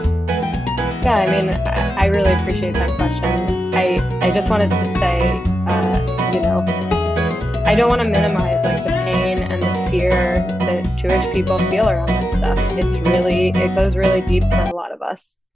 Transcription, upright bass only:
X:1
M:4/4
L:1/8
Q:"Swing" 1/4=244
K:B
V:1 name="Upright bass" clef=bass
E,,4 B,,,4 | E,,4 B,,,4 | E,,2 E,,2 D,,2 C,,2 | B,,,4 F,,4 |
B,,,4 F,,4 | B,,,4 F,,4 | B,,,4 F,,4 | E,,4 B,,,4 |
E,,4 B,,,4 | B,,,4 F,,4 | B,,,4 F,,4 | B,,,4 F,,,4 |
B,,,4 F,,,4 | B,,,4 F,,,4 | B,,,4 F,,,4 |]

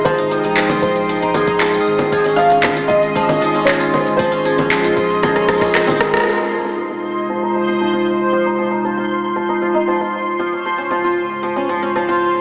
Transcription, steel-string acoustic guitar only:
X:1
M:4/4
L:1/16
Q:1/4=116
K:Ab
V:1 name="Steel-string acoustic guitar"
F, E F, E F, F3 F, E F, E F, F3 | F, D F, D F, F3 F, D F, D F, F3 | F, D F, D F, F3 F, D F, D C C z2 | F, E F, E F, F3 F, E F, E F, F3 |
F, E F, E F, F3 F, E F, E F, F3 | F, D F, D F, F3 F, D F, D F, F3 |]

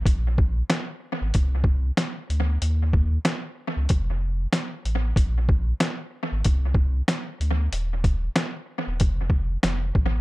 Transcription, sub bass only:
X:1
M:4/4
L:1/16
Q:"Swing 16ths" 1/4=94
K:Cphr
V:1 name="Sub bass" clef=bass
B,,,4 z3 A,,, C,,4 z2 =D,,2 | E,,4 z3 D,, F,,,4 z2 =A,,,2 | B,,,4 z3 A,,, C,,4 z2 =D,,2 | E,,,4 z3 E,,, F,,,4 F,,,2 =A,,,2 |]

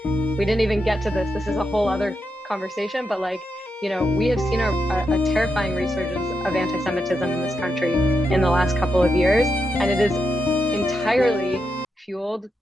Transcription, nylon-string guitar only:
X:1
M:11/8
L:1/8
Q:1/4=84
K:Cdor
V:1 name="Nylon-string guitar"
E G F E D C z4 z | E G F E D, C F E F G A | E G F E D C F E F G A |]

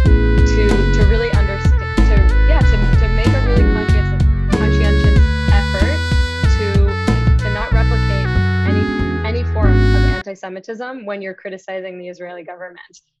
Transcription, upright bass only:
X:1
M:4/4
L:1/16
Q:"Swing 16ths" 1/4=94
K:A
V:1 name="Upright bass" clef=bass
A,,,4 F,,,3 z E,,,4 G,,,4 | E,,,4 =G,,,3 z F,,,4 C,,3 z | D,,4 E,,4 F,,4 _B,,,3 z | B,,,4 F,,3 z E,,4 G,,,3 z |]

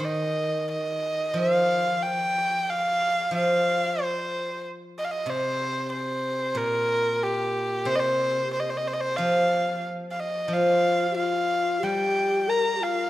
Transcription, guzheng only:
X:1
M:4/4
L:1/8
Q:1/4=92
K:none
V:1 name="Guzheng" clef=bass
_E,4 F,4- | F,2 F,6 | C,4 _B,,4 | C,4 F,4 |
F,4 G,4 |]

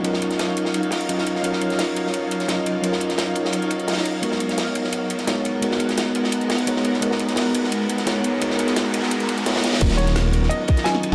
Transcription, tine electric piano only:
X:1
M:4/4
L:1/8
Q:1/4=172
K:Ebm
V:1 name="Tine electric piano"
[G,DEFB]6 [G,DEFe] z | [G,DEFB]6 [G,DEFe] z | [G,DEFB]6 z2 | [A,CEGB]6 [A,CEGd] z |
[A,CEGB]6 [A,CEGd] z | [A,CEGB]6 [A,CEGd] z | [A,CEGB]6 [A,CEGd] z | [G,DEFB]6 [G,DEFe] z |]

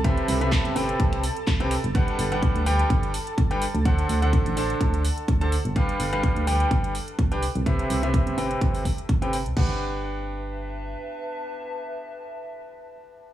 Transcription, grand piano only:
X:1
M:4/4
L:1/16
Q:"Swing 16ths" 1/4=126
K:G
V:1 name="Grand piano"
[C,CGBe]3 [C,CGBe]3 [C,CGBg]4 z3 [C,CGBg] z2 | [G,DGBf]3 [G,DGBf]3 [G,DGBg]4 z3 [G,DGBg] z2 | [D,DAcf]3 [D,DAcf]3 [D,DAca]4 z3 [D,DAca] z2 | [G,DGB=f]3 [G,DGBf]3 [G,DGBg]4 z3 [DGBg] z2 |
[C,CGBe]3 [C,CGBe]3 [C,CGBg]4 z3 [C,CGBg] z2 | [DGBf]16- | [DGBf]16 |]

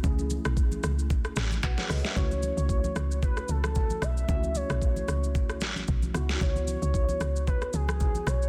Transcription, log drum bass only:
X:1
M:4/4
L:1/16
Q:"Swing 16ths" 1/4=113
K:Bmix
V:1 name="Log drum bass" clef=bass
C,,3 B,,,3 C,,4 A,,,2 B,,, z C,, z | C,,3 C,,3 C,,4 C,,4 B,,,2 | C,,3 B,,,3 C,,4 A,,,2 B,,,2 C,,2 | C,,3 C,,3 C,,4 C,,4 B,,,2 |]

